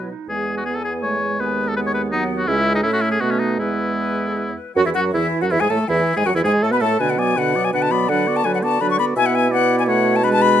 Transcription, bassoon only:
Already playing: B2
0.29 E2
1.40 D#2
2.48 C#2
2.84 A2
3.21 B2
3.59 E2
4.76 F#2
4.86 E2
4.95 F#2
5.14 E2
5.42 F#2
5.51 E2
5.61 G#2
5.70 A2
5.89 E2
6.17 G#2
6.26 F#2
6.35 E2
6.44 G#2
6.62 A2
6.71 B2
6.81 A2
6.99 B2
7.37 B2
7.73 B2
8.08 D3
8.45 D3
8.81 D3
9.16 B2

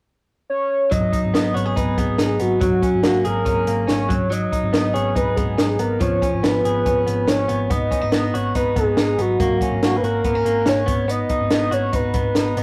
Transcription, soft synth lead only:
0.50 C#5
0.92 D#5
1.35 D#5
1.55 C#5
1.78 B4
1.99 G#4
2.42 F#4
2.62 F#4
3.05 F#4
3.26 A#4
3.89 C#5
4.32 D#5
4.73 D#5
4.94 C#5
5.17 B4
5.36 G#4
5.80 A#4
6.01 C#5
6.44 B4
7.29 C#5
7.71 D#5
8.14 D#5
8.35 C#5
8.56 B4
8.77 G#4
9.21 F#4
9.41 F#4
9.84 F#4
9.96 B4
10.03 A#4
10.68 C#5
11.10 D#5
11.53 D#5
11.73 C#5
11.95 B4
12.58 D#5

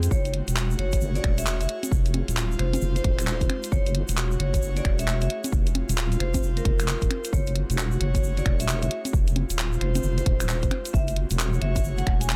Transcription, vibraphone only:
0.11 C#5
0.79 C#5
1.16 D5
1.38 E5
1.61 E5
2.59 C5
2.96 C5
3.72 C#5
4.40 C#5
4.76 D5
4.99 E5
5.22 E5
6.20 C5
6.57 A#4
7.33 C#5
8.01 C#5
8.37 D5
8.60 E5
8.82 E5
9.81 C5
10.18 C5
10.93 E5
11.61 E5
11.98 F#5
12.20 G#5

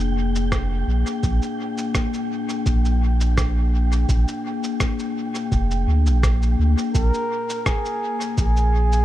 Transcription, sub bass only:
Already playing: F1
0.87 A#1
1.23 A#1
2.66 A#1
4.09 A#1
5.52 F1
5.87 D2
6.07 A#1
6.59 D2
6.95 A#1
8.38 A#1

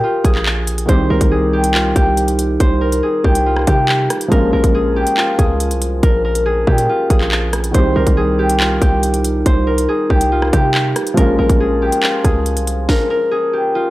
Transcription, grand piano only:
0.86 D#3 G3 C4
0.91 D#4 G4
4.28 F3 G#3 A#3
4.33 C#4 F4
7.71 D#3 G3 C4
7.77 D#4 G4
11.14 F3 G#3 A#3
11.19 C#4 F4

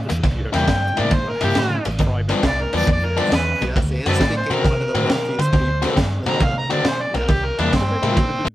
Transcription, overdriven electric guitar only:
0.09 muted overdriven electric guitar stroke
0.23 muted overdriven electric guitar stroke
0.53 C3 G3 A#3 E4
0.68 muted overdriven electric guitar stroke
0.97 C3 G3 A#3 E4
1.11 muted overdriven electric guitar stroke
1.41 C3 G3 A#3 E4
1.57 muted overdriven electric guitar stroke
1.86 muted overdriven electric guitar stroke
2.00 muted overdriven electric guitar stroke
2.30 G2 F3 B3 D4
2.44 muted overdriven electric guitar stroke
2.74 G2 F3 B3 D4
2.88 muted overdriven electric guitar stroke
3.17 G2 F3 B3 D4
3.32 muted overdriven electric guitar stroke
3.62 muted overdriven electric guitar stroke
3.77 muted overdriven electric guitar stroke
4.06 D3 A3 C4 F#4
4.22 muted overdriven electric guitar stroke
4.50 D3 A3 C4 F#4
4.65 muted overdriven electric guitar stroke
4.95 D3 A3 C4 F#4
5.09 muted overdriven electric guitar stroke
5.39 muted overdriven electric guitar stroke
5.53 muted overdriven electric guitar stroke
5.82 D3 A3 C4 F#4
5.97 muted overdriven electric guitar stroke
6.26 D3 A3 C4 F#4
6.41 muted overdriven electric guitar stroke
6.70 D3 A3 C4 F#4
6.84 muted overdriven electric guitar stroke
7.14 muted overdriven electric guitar stroke
7.29 muted overdriven electric guitar stroke
7.59 C3 G3 A#3 E4
7.73 muted overdriven electric guitar stroke
8.03 C3 G3 A#3 E4
8.17 muted overdriven electric guitar stroke
8.45 A#3 E4

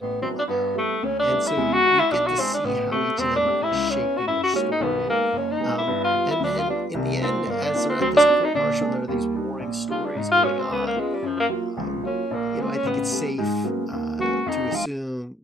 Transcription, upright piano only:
Already playing: A1
0.22 F#3 B3 C4 D4 E4
0.48 G2
0.74 G3 A3 B3 E4
1.03 D2
1.30 G3 A3 B3 E4
1.57 E2 G#3
1.85 G#3 D4 E4
2.11 B1
2.38 G#3 D4 E4
2.64 A1
2.91 A3 C4 G4
3.18 E1 E2
3.45 A3 C4 G4
3.71 C#2
3.99 B3 C#4 E4
4.26 F#2
4.53 G#3 A#3 D#4 E4 F#4
4.80 B1 D#3
5.07 G#3 B3 D#4
5.33 F#1
5.60 G#3 B3 D#4
5.87 G2 B3
6.14 G3 B3 F4
6.40 D2 D3
6.66 G3 B3 F4
6.94 C2 C3
7.21 A#3 C4 D4 D#4 F4
7.46 G1
7.74 A#3 C4 D4 D#4 F4
8.00 D2 F#3
8.28 C4 D4 D#4 F#4
8.54 A#1 D3
8.81 G#3 A#3 D4
9.08 D#2 G3
9.34 G3 D4 D#4
9.60 A#1
9.88 G3 D4 D#4
10.15 G#2
10.41 G#3 B3 F#4
10.69 C#2
10.95 B3 C#4 F4
11.22 F#2
11.49 F#3 A#3 F4
11.77 C#2 F3
12.03 F#3 A#3 F4
12.31 A#1
12.57 G#3 A#3 C#4
12.83 A1 C#3
13.11 G3 A3 B3 C#4
13.38 G#2 G#3
13.64 F#3 G#3 A#3 B3 C#4
13.92 D#2
14.19 F#3 G#3 A#3 B3 C#4
14.46 F2
14.71 F3 G#3 D#4

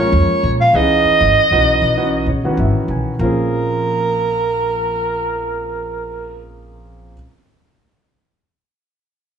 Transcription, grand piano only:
Already playing: F3
0.00 G#3 A#3 C#4 A#4
0.74 E3 B3 C#4 D#4 G#4
1.52 E3 B3 C#4 D#4 F#4
1.97 E3 B3 C#4 D#4 F#4
2.28 D#4 G#4 C#5
2.45 D#3 E3 B3 C#4 F#4
2.60 E5
2.90 G#5
3.21 F3 A#3 C4 C#4 G#4

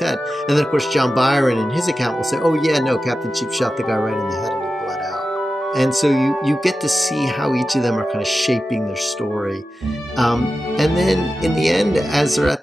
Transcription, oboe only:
Already playing: D5
0.55 B4
1.05 A4
1.56 B4
2.07 B4
2.57 B4
3.08 B4
3.58 A4
4.60 A4
5.12 B4
6.13 C#5
6.65 D5
7.69 B4
7.96 C#5
8.22 D5
8.75 D5
9.30 C#5

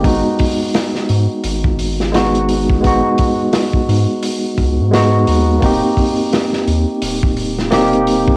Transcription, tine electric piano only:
0.01 G#3 B3
0.05 D#4 F#4
2.12 G#3 B3 D#4 F#4
2.81 G#3 B3
2.85 D#4 F#4
4.91 G#3 B3 D#4 F#4
5.59 A#3 C4
5.64 D#4 G4
7.71 A#3 C4 D#4 G4

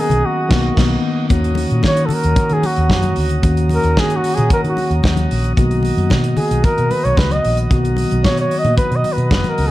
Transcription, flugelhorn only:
0.00 G#4
0.26 F#4
1.87 C#5
2.06 A4
2.14 A#4
2.53 G#4
2.66 F#4
3.73 A#4
3.99 G#4
4.16 F#4
4.35 G#4
4.53 A#4
4.69 F#4
6.37 G#4
6.64 A#4
6.91 B4
7.04 C#5
7.18 B4
7.32 D#5
8.24 C#5
8.41 C#5
8.58 D#5
8.77 B4
8.96 D#5
9.13 B4
9.49 A#4

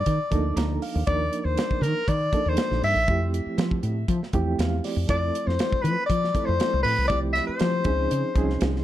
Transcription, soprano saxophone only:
Already playing: D5
1.07 D5
1.40 D5
1.45 C5
1.82 A#4
2.09 D5
2.49 C5
2.84 E5
5.10 D5
5.47 C5
5.82 B4
6.06 D5
6.45 C5
6.83 B4
7.08 D5
7.33 E5
7.47 C5

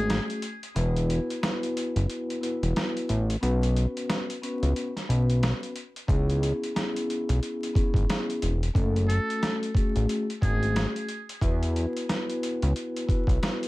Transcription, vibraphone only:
Already playing: A3 C#4 F#4 G#4
0.75 B3 E4 F#4 B4
1.42 B3 E4 F#4 B4
2.40 B3 E4 F#4 B4
3.41 B3 C#4 F#4 B4
4.42 B3 C#4 F#4 B4
5.08 B3 C#4 F#4 B4
6.07 B3 C#4 E4 G#4
6.75 B3 C#4 E4 G#4
7.74 B3 C#4 E4 G#4
8.74 A3 C#4 F#4 A4
9.74 A3 C#4 F#4 G#4
10.41 A3 C#4 F#4 G#4
11.41 B3 E4 F#4 B4
12.08 B3 E4 F#4 B4
13.07 B3 E4 F#4 B4

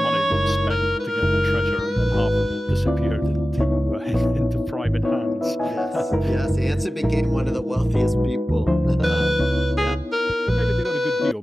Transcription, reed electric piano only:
Already playing: E3 C#4 D#4 B4
0.30 G#3 D#4 E4 A#4
1.22 G#3 D#4 E4 A#4
2.12 G#3 D#4 F#4 B4
2.86 C4 E4 F4 D5
3.59 B3 D#4 E4 C#5
4.14 B3 D#4 E4 C#5
5.03 B3 D#4 E4 C#5
5.41 B4 E5
5.60 D#5 G#5
5.77 C#5 F#5
5.96 B4 E5
6.11 G#3 D#4 E4 A#4
7.03 G#3 D#4 E4 A#4
7.94 G#3 D#4 F#4 B4
8.66 F3 D4 E4 C5
9.39 B3 D#4 E4 C#5
11.20 B3 D#4 E4 C#5

